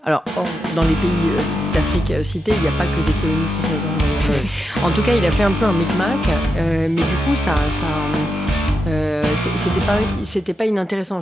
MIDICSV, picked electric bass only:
0, 0, Header, 1, 2, 480
1, 0, Start_track
1, 0, Key_signature, -2, "minor"
1, 0, Tempo, 560748
1, 701, Time_signature, 4, 2, 24, 8
1, 9496, End_track
2, 0, Start_track
2, 0, Title_t, "Picked electric bass"
2, 0, Program_c, 0, 34
2, 701, Note_on_c, 0, 31, 82
2, 1457, Note_off_c, 0, 31, 0
2, 1496, Note_on_c, 0, 38, 96
2, 1654, Note_off_c, 0, 38, 0
2, 1666, Note_on_c, 0, 31, 81
2, 1952, Note_off_c, 0, 31, 0
2, 2140, Note_on_c, 0, 37, 100
2, 2590, Note_off_c, 0, 37, 0
2, 2634, Note_on_c, 0, 31, 85
2, 3387, Note_off_c, 0, 31, 0
2, 3428, Note_on_c, 0, 38, 99
2, 3583, Note_off_c, 0, 38, 0
2, 3596, Note_on_c, 0, 31, 87
2, 3880, Note_off_c, 0, 31, 0
2, 4091, Note_on_c, 0, 37, 90
2, 4528, Note_off_c, 0, 37, 0
2, 4558, Note_on_c, 0, 31, 81
2, 5310, Note_off_c, 0, 31, 0
2, 5354, Note_on_c, 0, 38, 98
2, 5507, Note_off_c, 0, 38, 0
2, 5518, Note_on_c, 0, 31, 88
2, 5802, Note_off_c, 0, 31, 0
2, 6006, Note_on_c, 0, 37, 95
2, 6446, Note_off_c, 0, 37, 0
2, 6479, Note_on_c, 0, 31, 85
2, 7228, Note_off_c, 0, 31, 0
2, 7264, Note_on_c, 0, 38, 90
2, 7420, Note_off_c, 0, 38, 0
2, 7435, Note_on_c, 0, 31, 86
2, 7718, Note_off_c, 0, 31, 0
2, 7906, Note_on_c, 0, 34, 105
2, 8352, Note_off_c, 0, 34, 0
2, 8385, Note_on_c, 0, 31, 83
2, 8671, Note_off_c, 0, 31, 0
2, 9496, End_track
0, 0, End_of_file